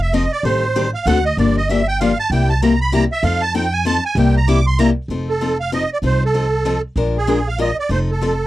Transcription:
0.00 0.25 F1 loud
0.00 0.13 E5 loud
0.13 0.24 F3 loud
0.13 0.24 C4 loud
0.13 0.24 D#4 loud
0.13 0.24 A4 loud
0.13 0.32 D#5 medium
0.32 0.44 D5 loud
0.43 0.93 A1 medium
0.43 0.64 D#3 medium
0.43 0.64 G3 medium
0.43 0.64 C4 medium
0.43 0.64 G4 medium
0.43 0.64 A4 medium
0.43 0.91 C5 medium
0.76 0.86 D#3 medium
0.76 0.86 G3 loud
0.76 0.86 C4 medium
0.76 0.86 G4 loud
0.76 0.87 A4 medium
0.94 1.06 F5 medium
1.06 1.31 D2 medium
1.06 1.17 D3 medium
1.06 1.17 A3 loud
1.06 1.18 C4 loud
1.06 1.18 F#4 loud
1.06 1.18 A4 loud
1.06 1.24 F#5 loud
1.25 1.37 D#5 loud
1.37 2.12 G1 medium
1.37 1.57 D3 medium
1.37 1.58 F3 medium
1.37 1.58 A#3 medium
1.37 1.58 D4 medium
1.37 1.58 G4 medium
1.37 1.56 D5 medium
1.57 1.69 D#5 loud
1.69 1.80 D3 medium
1.69 1.80 F3 medium
1.69 1.80 A#3 loud
1.69 1.80 D4 medium
1.69 1.80 G4 loud
1.69 1.87 E5 medium
1.88 2.00 G5 loud
2.00 2.11 D3 loud
2.00 2.11 F3 loud
2.00 2.11 A#3 medium
2.00 2.11 D4 loud
2.00 2.11 G4 loud
2.00 2.18 F5 medium
2.19 2.31 A5 loud
2.30 3.04 C2 medium
2.30 2.51 C3 medium
2.30 2.51 G3 medium
2.30 2.51 A#3 medium
2.30 2.51 E4 medium
2.30 2.52 G4 medium
2.30 2.49 G5 medium
2.49 2.61 A5 loud
2.62 2.73 C3 medium
2.62 2.73 G3 loud
2.62 2.73 A#3 loud
2.62 2.73 E4 loud
2.62 2.73 G4 loud
2.62 2.80 A#5 medium
2.81 2.93 B5 loud
2.92 3.03 C3 loud
2.92 3.03 G3 loud
2.92 3.03 A#3 loud
2.92 3.03 E4 loud
2.92 3.04 G4 loud
2.92 3.04 A#5 loud
3.12 3.24 E5 loud
3.23 3.97 F2 loud
3.23 3.43 F3 medium
3.23 3.43 C4 medium
3.23 3.43 D#4 medium
3.23 3.44 A4 medium
3.23 3.42 F5 loud
3.42 3.54 A5 loud
3.54 3.65 F3 loud
3.54 3.65 C4 loud
3.54 3.65 D#4 medium
3.54 3.66 A4 loud
3.54 3.73 G5 loud
3.73 3.85 G#5 loud
3.85 3.96 F3 loud
3.85 3.97 C4 loud
3.85 3.97 D#4 loud
3.85 3.97 A4 loud
3.85 4.04 A5 loud
4.05 4.17 G#5 loud
4.15 4.90 C2 medium
4.15 4.36 C3 medium
4.15 4.37 G3 medium
4.15 4.37 A#3 medium
4.15 4.37 E4 medium
4.15 4.37 G4 medium
4.15 4.35 G5 loud
4.37 4.48 A#5 loud
4.48 4.58 C3 medium
4.48 4.58 G3 loud
4.48 4.59 A#3 medium
4.48 4.59 E4 loud
4.48 4.59 G4 loud
4.48 4.66 D6 loud
4.67 4.79 C6 loud
4.79 4.89 C3 loud
4.79 4.90 G3 loud
4.79 4.89 A#3 loud
4.79 4.90 E4 loud
4.79 4.90 G4 loud
4.79 4.90 A#5 loud
5.08 5.83 F1 medium
5.08 5.30 F3 medium
5.08 5.30 C4 medium
5.08 5.30 D#4 medium
5.08 5.30 A4 medium
5.29 5.58 A4 medium
5.41 5.52 F3 medium
5.41 5.52 C4 medium
5.41 5.52 D#4 medium
5.41 5.52 A4 medium
5.60 5.71 F5 loud
5.72 5.83 F3 medium
5.72 5.83 C4 loud
5.72 5.83 D#4 medium
5.72 5.83 A4 loud
5.72 5.90 D#5 loud
5.93 5.98 D5 loud
6.02 6.77 C2 medium
6.02 6.23 F3 medium
6.02 6.23 C4 medium
6.02 6.23 D#4 medium
6.02 6.23 A4 medium
6.06 6.24 C5 medium
6.25 6.82 A4 medium
6.34 6.45 F3 medium
6.34 6.45 C4 medium
6.34 6.45 D#4 medium
6.34 6.45 A4 medium
6.65 6.76 F3 loud
6.65 6.76 C4 medium
6.65 6.76 D#4 loud
6.65 6.76 A4 medium
6.96 7.70 A#1 medium
6.96 7.16 F3 medium
6.96 7.16 G#3 medium
6.96 7.17 D4 medium
6.96 7.17 F4 medium
6.96 7.17 A#4 medium
7.18 7.48 G#4 medium
7.27 7.38 F3 medium
7.27 7.38 G#3 medium
7.27 7.38 D4 medium
7.27 7.38 F4 medium
7.27 7.39 A#4 medium
7.48 7.59 F5 medium
7.58 7.69 F3 medium
7.58 7.69 G#3 loud
7.58 7.70 D4 medium
7.58 7.70 F4 loud
7.58 7.70 A#4 loud
7.58 7.77 D#5 loud
7.79 7.90 D5 loud
7.89 8.46 F1 medium
7.89 8.09 F3 medium
7.89 8.10 C4 medium
7.89 8.10 D#4 medium
7.89 8.10 A4 medium
7.89 7.99 C5 medium
8.11 8.46 A4 medium
8.21 8.32 F3 medium
8.21 8.32 C4 medium
8.21 8.32 D#4 medium
8.21 8.32 A4 loud

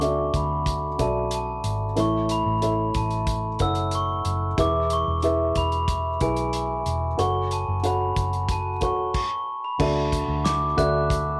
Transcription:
0.00 0.30 D2 medium
0.00 0.30 D3 soft
0.00 0.98 F#4 medium
0.00 0.99 A4 medium
0.00 0.02 D5 soft
0.00 0.88 D5 soft
0.00 0.02 E5 medium
0.00 0.88 E5 medium
0.00 0.37 C#6 medium
0.00 closed hi-hat medium
0.34 0.95 D2 medium
0.34 0.96 B5 medium
0.34 kick medium
0.34 closed hi-hat medium
0.66 kick medium
0.66 closed hi-hat medium
0.98 1.60 B1 medium
0.98 1.85 F#4 soft
0.98 1.85 A4 soft
0.98 1.85 D5 soft
0.98 1.86 E5 medium
0.98 1.31 A5 medium
0.98 kick medium
0.98 closed hi-hat medium
1.31 1.79 A5 medium
1.31 closed hi-hat medium
1.64 1.94 G#1 medium
1.64 closed hi-hat medium
1.96 2.42 A1 medium
1.96 2.91 A2 soft
1.96 2.54 E4 medium
1.96 2.54 A4 medium
1.96 2.54 C#5 medium
1.96 2.55 E5 medium
1.96 closed hi-hat medium
2.00 2.32 C#6 medium
2.29 2.98 B5 medium
2.29 closed hi-hat medium
2.46 2.91 A1 medium
2.62 3.48 E4 medium
2.62 3.48 A4 medium
2.62 3.48 C#5 soft
2.62 3.49 E5 medium
2.62 closed hi-hat medium
2.94 3.56 A1 medium
2.94 3.63 A5 medium
2.94 kick medium
2.94 closed hi-hat medium
3.11 closed hi-hat soft
3.27 kick medium
3.27 closed hi-hat medium
3.59 4.21 F#1 medium
3.59 4.46 E4 medium
3.59 4.46 A4 medium
3.59 4.46 C#5 medium
3.59 4.47 F#5 medium
3.59 3.91 E6 medium
3.59 kick medium
3.59 closed hi-hat medium
3.75 closed hi-hat soft
3.91 4.39 C#6 medium
3.91 closed hi-hat medium
4.25 4.56 F#1 medium
4.25 closed hi-hat medium
4.57 5.03 E1 medium
4.57 5.52 E3 medium
4.57 5.15 E4 medium
4.57 5.15 G#4 medium
4.57 5.15 B4 medium
4.57 5.16 E5 medium
4.57 4.93 D6 medium
4.57 kick medium
4.57 closed hi-hat medium
4.90 5.53 C#6 medium
4.90 closed hi-hat medium
5.08 5.53 E1 medium
5.22 6.09 E4 medium
5.22 6.09 G#4 medium
5.22 6.09 B4 medium
5.22 6.10 E5 medium
5.22 closed hi-hat medium
5.55 6.17 E1 medium
5.55 6.24 B5 medium
5.55 kick medium
5.55 closed hi-hat medium
5.72 closed hi-hat soft
5.88 kick medium
5.88 closed hi-hat medium
6.20 6.82 B1 medium
6.20 7.07 E4 medium
6.20 7.07 G#4 soft
6.20 7.07 B4 medium
6.20 7.08 E5 medium
6.20 6.54 G#5 medium
6.20 kick medium
6.20 closed hi-hat medium
6.36 closed hi-hat soft
6.53 7.00 G#5 medium
6.53 closed hi-hat medium
6.86 7.16 E1 medium
6.86 closed hi-hat medium
7.17 7.64 F#1 medium
7.17 7.76 F#4 medium
7.17 7.76 A4 medium
7.17 7.76 C#5 medium
7.17 7.77 F#5 medium
7.17 7.49 C#6 medium
7.17 closed hi-hat medium
7.51 7.86 A5 medium
7.51 closed hi-hat medium
7.68 8.13 F#1 medium
7.83 8.70 F#4 medium
7.83 8.70 A4 medium
7.83 8.70 C#5 medium
7.83 8.71 F#5 medium
7.83 8.52 B5 medium
7.83 closed hi-hat medium
8.16 8.82 F#1 medium
8.16 kick medium
8.16 closed hi-hat medium
8.33 closed hi-hat soft
8.49 9.44 A5 medium
8.49 kick medium
8.49 closed hi-hat medium
8.81 9.12 E1 medium
8.81 9.14 F#4 soft
8.81 9.14 A4 soft
8.81 9.14 C#5 soft
8.81 9.15 F#5 medium
8.81 9.15 C#6 medium
8.81 kick medium
8.81 closed hi-hat medium
9.14 9.66 C#6 medium
9.14 kick medium
9.14 crash medium
9.64 9.81 B5 medium
9.79 10.25 D2 medium
9.79 10.74 D3 medium
9.79 10.65 F#4 medium
9.79 10.66 A4 medium
9.79 10.66 D5 medium
9.79 10.66 E5 medium
9.79 10.41 A5 medium
9.79 kick medium
9.79 crash medium
10.12 kick medium
10.12 closed hi-hat medium
10.28 10.74 D2 medium
10.45 10.75 D6 medium
10.45 snare medium
10.45 closed hi-hat medium
10.77 11.40 D2 medium
10.77 11.40 F#4 medium
10.77 11.40 A4 medium
10.77 11.40 D5 medium
10.77 11.40 E5 medium
10.77 11.39 F#6 medium
10.77 kick medium
10.77 closed hi-hat medium
11.10 kick medium
11.10 closed hi-hat medium

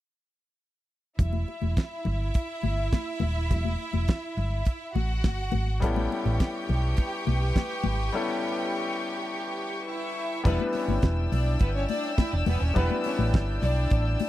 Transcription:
1.19 1.43 E1 loud
1.19 4.92 E4 medium
1.19 4.91 E5 medium
1.19 kick medium
1.19 closed hi-hat medium
1.19 muted conga soft
1.19 low conga medium
1.33 high conga medium
1.48 muted conga soft
1.62 1.74 E1 medium
1.62 high conga medium
1.77 kick loud
1.77 snare loud
1.77 closed hi-hat medium
2.05 2.30 G1 medium
2.05 muted conga soft
2.05 low conga medium
2.34 kick medium
2.34 closed hi-hat medium
2.63 2.88 G1 medium
2.63 high conga medium
2.93 kick medium
2.93 snare medium
2.93 closed hi-hat medium
2.93 high conga soft
3.20 3.51 D#1 medium
3.20 high conga medium
3.20 low conga medium
3.51 3.75 E1 loud
3.51 kick medium
3.51 closed hi-hat medium
3.51 muted conga soft
3.51 low conga medium
3.65 high conga medium
3.93 4.06 E1 medium
3.93 high conga medium
4.08 kick loud
4.08 snare loud
4.08 closed hi-hat medium
4.08 muted conga soft
4.37 4.61 G1 medium
4.37 low conga medium
4.65 kick medium
4.65 closed hi-hat medium
4.95 5.24 A1 medium
4.95 5.81 F#4 medium
4.95 5.81 F#5 medium
4.95 muted conga soft
4.95 high conga medium
5.24 5.48 G1 medium
5.24 kick loud
5.24 snare medium
5.24 closed hi-hat soft
5.24 muted conga soft
5.24 high conga soft
5.52 5.82 G#1 medium
5.52 muted conga soft
5.52 high conga medium
5.52 low conga medium
5.80 6.06 A1 loud
5.80 8.08 G3 medium
5.80 8.09 B3 medium
5.80 8.09 C#4 medium
5.80 8.10 E4 medium
5.80 9.83 G4 medium
5.80 8.10 A4 medium
5.80 10.40 B4 medium
5.80 10.40 G5 medium
5.80 9.84 G5 medium
5.80 10.40 C#6 medium
5.80 kick loud
5.80 closed hi-hat medium
5.80 muted conga soft
5.80 low conga medium
5.96 high conga medium
6.12 muted conga soft
6.25 6.38 A1 medium
6.25 high conga medium
6.40 kick loud
6.40 snare loud
6.40 closed hi-hat medium
6.69 6.93 B1 medium
6.69 muted conga soft
6.69 low conga medium
6.97 kick medium
6.97 closed hi-hat medium
6.97 muted conga soft
7.27 7.51 B1 medium
7.27 muted conga soft
7.27 high conga medium
7.56 kick medium
7.56 snare medium
7.56 closed hi-hat soft
7.56 muted conga soft
7.56 high conga soft
7.84 8.08 G#1 medium
7.84 muted conga soft
7.84 high conga medium
7.84 low conga medium
8.12 10.40 G3 medium
8.12 10.40 B3 medium
8.12 10.41 C#4 medium
8.12 10.41 E4 medium
8.12 10.41 A4 medium
9.88 10.44 E4 medium
9.88 10.44 E5 medium
10.44 10.57 E1 loud
10.44 12.71 G3 medium
10.44 12.71 B3 medium
10.44 10.57 B3 loud
10.44 12.72 D4 medium
10.44 12.72 E4 medium
10.44 10.57 B4 loud
10.44 12.72 B4 medium
10.44 14.29 D5 medium
10.44 14.29 G5 medium
10.44 14.29 E6 medium
10.44 kick loud
10.44 closed hi-hat medium
10.44 muted conga soft
10.44 low conga medium
10.60 high conga medium
10.73 10.86 C#4 medium
10.73 10.86 C#5 medium
10.73 open hi-hat medium
10.73 muted conga soft
10.88 11.00 G1 medium
10.88 high conga medium
11.02 11.26 E1 medium
11.02 kick loud
11.02 snare loud
11.02 closed hi-hat medium
11.02 muted conga soft
11.31 11.55 B1 medium
11.31 11.54 D4 medium
11.31 11.54 D5 medium
11.31 open hi-hat medium
11.31 muted conga soft
11.31 low conga medium
11.59 11.84 G1 medium
11.59 11.72 B3 medium
11.59 11.72 B4 medium
11.59 kick loud
11.59 closed hi-hat medium
11.59 muted conga soft
11.76 11.87 C#4 medium
11.76 11.87 C#5 medium
11.89 12.13 D4 medium
11.89 12.13 D5 loud
11.89 open hi-hat medium
11.89 high conga medium
12.18 12.30 E4 medium
12.18 12.30 E5 medium
12.18 kick loud
12.18 snare medium
12.18 closed hi-hat medium
12.18 high conga medium
12.33 12.45 E1 medium
12.33 12.44 D4 medium
12.33 12.44 D5 medium
12.46 12.59 E1 medium
12.46 12.59 B3 medium
12.46 12.59 B4 medium
12.46 open hi-hat medium
12.46 muted conga soft
12.46 high conga medium
12.46 low conga medium
12.61 12.73 D#1 medium
12.61 12.73 C#4 medium
12.61 12.73 C#5 medium
12.74 12.88 E1 loud
12.74 14.29 G3 medium
12.74 14.29 B3 medium
12.74 12.87 B3 loud
12.74 14.29 D4 medium
12.74 14.29 E4 medium
12.74 12.87 B4 loud
12.74 14.29 B4 medium
12.74 kick medium
12.74 closed hi-hat medium
12.74 muted conga soft
12.74 low conga medium
12.91 high conga medium
13.04 13.16 C#4 medium
13.04 13.16 C#5 medium
13.04 open hi-hat medium
13.04 muted conga soft
13.19 13.31 A1 medium
13.19 high conga medium
13.34 13.57 G1 medium
13.34 kick loud
13.34 snare loud
13.34 closed hi-hat medium
13.34 muted conga soft
13.62 13.86 B1 medium
13.62 14.17 D4 medium
13.62 14.17 D5 loud
13.62 open hi-hat medium
13.62 muted conga soft
13.62 low conga medium
13.90 14.15 A1 medium
13.90 kick loud
13.90 closed hi-hat medium
14.19 open hi-hat medium
14.19 high conga medium

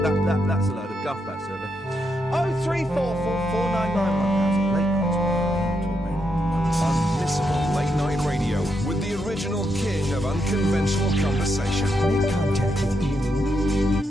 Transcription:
0.00 0.72 G1 medium
0.00 0.73 G2 medium
0.00 0.73 A#3 medium
0.00 0.75 A4 medium
0.00 0.74 F5 medium
0.74 14.03 G1 medium
0.74 14.03 G2 medium
1.81 2.84 C3 medium
2.89 3.97 F3 loud
3.95 5.03 G3 medium
5.02 5.82 F3 loud
6.10 7.18 E3 medium
7.17 8.77 D3 medium
9.32 14.03 G4 medium

